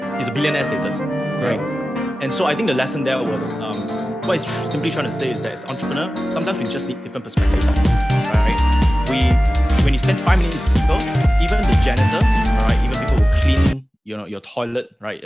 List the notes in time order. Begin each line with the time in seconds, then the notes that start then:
Already playing: G3 C4 A#4 D5 D6
0.02 D#3 G3 A#3 D4
0.11 F5, ride
0.35 D#3 G3 A#3 D4 D#5, ride
0.59 D3 D#3 G3 A#3, ride
0.84 ride
0.98 C5, ride
1.08 D5, ride
1.32 ride
1.47 D#5
1.56 C5, ride
1.80 ride
1.95 D#3 G3 A#3 C4
2.05 ride
2.19 ride
2.29 D#3 G3 A#3 D4, ride
2.43 snare
2.53 open hi-hat
2.68 ride
2.78 ride
2.92 ride
3.02 ride
3.16 snare
3.25 A#2 D3 F3 A3, snare, ride
3.33 snare, ride
3.40 snare, ride
3.45 snare, ride
3.50 G4 A4 F5, ride, tambourine
3.73 ride, tambourine
3.88 A#2 D3 F3 A3, tambourine
3.98 ride, tambourine
4.22 A#2 D3 F3 A3, ride, tambourine
4.38 tambourine
4.46 A#2 D3 F3 A3, ride, tambourine
4.71 ride, tambourine
4.85 ride, tambourine
4.95 ride, tambourine
5.19 ride, tambourine
5.34 tambourine
5.43 F#3 D#4 C#5, ride, tambourine
5.68 ride, tambourine
5.82 F#3 A#3 C#4 D#4, tambourine
5.92 ride, tambourine
6.07 ride
6.16 F#3 A#3 C#4 F4, ride, tambourine
6.31 snare, tambourine
6.41 open hi-hat, tambourine
6.55 ride
6.65 ride, tambourine
6.79 ride, tambourine
7.37 C2 D#3 G3 A#3 D4, kick, crash, ride
7.52 closed hi-hat
7.61 C2, open hi-hat, ride
7.76 C2 D#3 G3 A#3 D4 G5, closed hi-hat
7.85 A#2 G5, kick, snare, ride
8.00 closed hi-hat
8.10 C3 D#3 G3 A#3 D4, open hi-hat, ride
8.25 A5, closed hi-hat
8.33 D#3 G3 A#3 D4 A#5, kick, ride
8.48 snare, closed hi-hat
8.58 C2, open hi-hat, ride
8.72 closed hi-hat, ride
8.82 kick, snare, ride
9.06 F5, open hi-hat, ride
9.21 D#2, closed hi-hat
9.31 kick, ride
9.45 A#1, closed hi-hat
9.55 C2, open hi-hat, ride
9.69 C2 D#3 G3 A#3 C4, closed hi-hat
9.79 A#2, kick, snare, ride
9.94 closed hi-hat, ride
10.03 C3 D#3 G3 A#3 D4, open hi-hat, ride
10.18 snare, closed hi-hat
10.27 kick, open hi-hat
10.42 closed hi-hat, ride
10.52 open hi-hat, ride
10.66 C2, closed hi-hat, ride
10.75 G5, kick, snare, ride
10.90 D#3 G3 A#3 D#4, snare
10.99 snare, open hi-hat, ride
11.06 G5, snare, ride
11.14 C3 F5, snare, closed hi-hat, ride
11.20 snare, ride
11.24 G1, kick, ride
11.39 closed hi-hat
11.48 G1, open hi-hat, ride
11.63 G1 A#2 D3 F3 A3 G5, closed hi-hat
11.72 F2, kick, snare, ride
11.87 closed hi-hat
11.96 G2 A#2 D3 F3 A3 A5, open hi-hat, ride
12.12 closed hi-hat
12.20 A#2 D3 F3 A3 A5, kick, ride
12.35 snare, closed hi-hat
12.45 G1 G5, open hi-hat, ride
12.60 closed hi-hat, ride
12.69 kick, snare, ride
12.94 E5, open hi-hat, ride
13.08 A#1, closed hi-hat
13.18 D#5, kick, ride
13.33 D#2, closed hi-hat
13.42 D#2, open hi-hat, ride
13.56 D#2 F#3 A#3 C#4 D#4, closed hi-hat
13.66 C#2, kick, snare, ride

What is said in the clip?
He's a billionaire status, right? Yeah. And so I think the lesson there was um, what he's tr- simply trying to say is that as entrepreneur, sometimes we just need different perspective, right? We when you spend five minutes with people, even the janitor, right? Even people who clean, you know, your toilet, right?